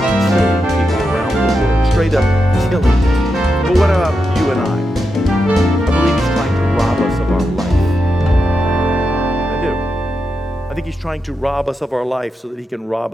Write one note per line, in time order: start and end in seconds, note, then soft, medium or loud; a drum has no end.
0.00 0.27 G3 medium
0.00 0.26 A#3 medium
0.00 0.27 C4 loud
0.00 0.27 E4 loud
0.00 0.27 G4 medium
0.00 0.27 A#4 loud
0.00 0.27 E5 loud
0.08 0.38 G2 medium
0.08 hi-hat pedal medium
0.08 ride medium
0.27 0.57 C4 medium
0.27 0.57 D4 medium
0.27 0.58 D4 medium
0.27 0.57 F4 medium
0.27 0.57 A4 medium
0.27 0.57 C5 medium
0.27 0.58 F5 loud
0.27 snare medium
0.27 ride medium
0.38 0.68 F2 loud
0.38 0.51 G3 loud
0.38 0.51 D4 loud
0.38 0.52 F4 medium
0.38 0.51 A4 loud
0.38 ride medium
0.60 0.88 C4 medium
0.60 0.88 D4 medium
0.60 0.87 G4 loud
0.60 0.89 A4 medium
0.60 0.88 C5 medium
0.60 0.88 G5 loud
0.69 0.99 E2 loud
0.69 hi-hat pedal medium
0.69 ride medium
0.86 1.28 G3 loud
0.86 1.27 D4 loud
0.86 0.99 E4 medium
0.86 1.27 F4 loud
0.86 1.27 A4 loud
0.86 snare medium
0.86 ride soft
0.92 1.01 C4 medium
0.92 1.01 F4 medium
0.92 1.01 A4 medium
0.92 1.01 E5 medium
0.99 1.11 D2 loud
0.99 1.20 D3 medium
0.99 1.20 A3 medium
0.99 1.19 D4 medium
0.99 1.21 D5 loud
0.99 ride medium
1.04 1.21 C4 medium
1.04 1.21 G4 medium
1.04 1.21 A4 medium
1.10 1.20 C2 medium
1.21 1.30 A1 medium
1.21 1.31 C4 medium
1.21 1.32 D4 medium
1.21 1.32 G4 medium
1.21 1.32 A4 medium
1.21 1.32 C5 medium
1.21 1.32 G5 loud
1.29 1.60 C2 loud
1.29 1.42 G3 loud
1.29 1.43 D4 medium
1.29 1.42 F4 medium
1.29 1.49 F4 medium
1.29 1.43 A4 loud
1.29 hi-hat pedal medium
1.29 ride medium
1.33 1.50 C4 medium
1.33 1.50 D4 medium
1.33 1.50 A4 medium
1.33 1.50 C5 medium
1.33 1.50 F5 loud
1.48 1.92 C4 medium
1.48 1.92 D#4 medium
1.48 1.92 G4 medium
1.48 snare loud
1.48 ride medium
1.54 1.94 D#4 loud
1.54 1.94 A4 medium
1.54 1.94 C5 medium
1.54 1.94 G5 loud
1.61 1.90 A1 loud
1.91 2.21 G1 loud
1.91 2.04 G3 medium
1.91 2.04 C4 medium
1.91 2.04 D#4 medium
1.91 2.04 A4 loud
1.91 hi-hat pedal medium
1.91 ride medium
2.11 2.69 A3 medium
2.11 2.69 C4 medium
2.11 2.68 F#4 medium
2.11 snare soft
2.11 ride medium
2.15 2.70 D4 medium
2.15 2.70 A4 medium
2.15 2.70 C5 medium
2.15 2.70 F#5 medium
2.21 2.51 F#1 medium
2.21 ride medium
2.51 2.81 A1 loud
2.51 2.65 F#3 loud
2.51 2.65 C4 loud
2.51 2.65 D4 medium
2.51 2.65 C5 loud
2.51 hi-hat pedal medium
2.51 high tom medium
2.71 high tom medium
2.82 3.12 A#1 loud
2.82 2.91 D3 medium
2.82 2.91 F3 medium
2.82 3.67 F3 medium
2.82 2.91 A3 loud
2.82 3.67 A#3 medium
2.82 2.93 A#3 medium
2.82 3.68 C4 medium
2.82 3.68 D4 medium
2.82 2.93 D4 medium
2.82 3.68 G4 medium
2.82 2.93 A4 loud
2.82 kick loud
2.82 crash loud
3.02 3.30 D3 medium
3.02 3.31 F3 loud
3.02 3.31 A#3 medium
3.02 3.30 D4 medium
3.02 3.30 A4 medium
3.02 3.30 A#4 medium
3.02 kick loud
3.02 crash medium
3.12 3.42 C2 medium
3.12 hi-hat pedal medium
3.24 snare soft
3.32 3.61 D3 loud
3.32 3.61 F3 medium
3.32 3.61 A#3 medium
3.32 3.61 C4 loud
3.32 3.61 F4 medium
3.32 3.61 A4 medium
3.32 3.61 C5 loud
3.32 snare soft
3.43 3.73 D2 loud
3.43 ride medium
3.62 3.67 D3 medium
3.62 3.68 F3 medium
3.62 3.68 A3 medium
3.62 3.68 A#3 medium
3.62 3.68 D4 medium
3.62 3.68 A#4 loud
3.74 4.03 E2 loud
3.74 4.03 D3 medium
3.74 4.03 A#3 medium
3.74 4.03 D4 medium
3.74 4.02 F4 medium
3.74 4.02 A4 medium
3.74 4.03 A4 loud
3.74 snare medium
3.74 hi-hat pedal medium
3.74 ride medium
3.94 ride medium
4.04 4.34 F#2 medium
4.04 4.66 A#2 medium
4.04 4.67 C#3 medium
4.04 4.66 F#3 medium
4.04 4.66 A#3 medium
4.04 4.67 C#4 medium
4.04 4.66 F#4 medium
4.04 ride medium
4.24 ride medium
4.35 4.64 G#2 medium
4.35 snare medium
4.35 hi-hat pedal medium
4.35 ride medium
4.55 4.94 F#3 medium
4.55 4.94 A#3 medium
4.55 4.94 C#4 medium
4.55 4.94 E4 medium
4.55 4.94 G#4 medium
4.55 ride soft
4.65 4.94 A#2 medium
4.65 ride medium
4.95 5.24 G#2 medium
4.95 snare medium
4.95 hi-hat pedal medium
4.95 ride medium
5.13 5.24 F3 medium
5.13 5.25 A#3 medium
5.13 5.25 C4 medium
5.13 5.25 D4 medium
5.13 5.25 A4 medium
5.13 ride medium
5.25 5.55 G2 loud
5.25 5.44 A#2 medium
5.25 5.44 D3 medium
5.25 5.44 G3 medium
5.25 5.44 A#3 medium
5.25 5.44 D4 medium
5.25 5.44 G4 medium
5.25 ride medium
5.45 5.73 D3 medium
5.45 5.73 F3 medium
5.45 5.74 A#3 medium
5.45 5.75 D4 medium
5.45 5.74 A4 medium
5.55 5.86 F2 medium
5.55 5.73 F3 medium
5.55 5.73 A#3 medium
5.55 5.73 C4 medium
5.55 5.74 D4 medium
5.55 5.74 A4 medium
5.55 snare medium
5.55 hi-hat pedal medium
5.55 ride medium
5.75 5.87 D3 medium
5.75 5.86 F3 medium
5.75 5.88 A3 medium
5.75 5.85 A#3 medium
5.75 5.88 D4 medium
5.75 5.88 A#4 medium
5.86 6.16 D2 loud
5.86 6.04 F3 medium
5.86 6.15 F3 medium
5.86 6.15 A#3 loud
5.86 6.04 A#3 medium
5.86 6.04 C4 medium
5.86 6.15 D4 medium
5.86 6.05 D4 medium
5.86 6.17 F4 loud
5.86 6.04 A4 medium
5.86 6.17 A4 loud
5.86 6.17 D5 loud
5.86 ride medium
5.90 6.17 A#3 loud
6.06 snare medium
6.16 6.46 A#1 medium
6.16 6.38 D3 medium
6.16 6.37 F3 medium
6.16 6.38 C4 medium
6.16 6.38 C5 loud
6.16 snare medium
6.16 hi-hat pedal medium
6.16 ride medium
6.20 6.38 A#3 medium
6.20 6.38 F4 medium
6.20 6.38 A4 medium
6.36 7.41 C#3 medium
6.36 7.41 E3 medium
6.36 7.41 A#3 medium
6.36 snare loud
6.36 ride medium
6.40 7.41 G#3 medium
6.40 7.42 C#4 medium
6.40 7.42 E4 medium
6.40 7.42 A#4 loud
6.47 6.77 F#1 loud
6.78 6.96 G#1 medium
6.78 snare medium
6.78 hi-hat pedal medium
6.78 ride medium
6.97 7.08 F#3 medium
6.97 7.08 A#3 medium
6.97 7.08 C#4 medium
6.97 7.08 E4 medium
6.97 7.08 G#4 medium
6.97 muted upright bass stroke soft
6.97 ride medium
7.09 7.38 A#1 medium
7.28 7.38 F#3 medium
7.28 7.38 A#3 medium
7.28 7.38 C#4 medium
7.28 7.39 E4 medium
7.28 7.39 G#4 medium
7.28 high tom medium
7.39 7.69 C#2 medium
7.39 hi-hat pedal medium
7.39 high tom medium
7.58 11.59 F2 medium
7.58 snare loud
7.65 11.62 F3 medium
7.70 11.60 F1 loud
7.70 10.90 F2 loud
7.70 10.90 C3 loud
7.70 10.90 D3 loud
7.70 10.90 A3 loud
7.70 11.65 D4 medium
7.70 10.90 G4 medium
7.70 10.91 C5 medium
7.70 10.90 D5 medium
7.70 10.90 A5 medium
7.70 kick medium
7.70 crash medium
7.78 11.68 G4 medium
7.84 11.71 A4 medium
8.20 mid tom medium
8.26 floor tom medium
8.31 kick medium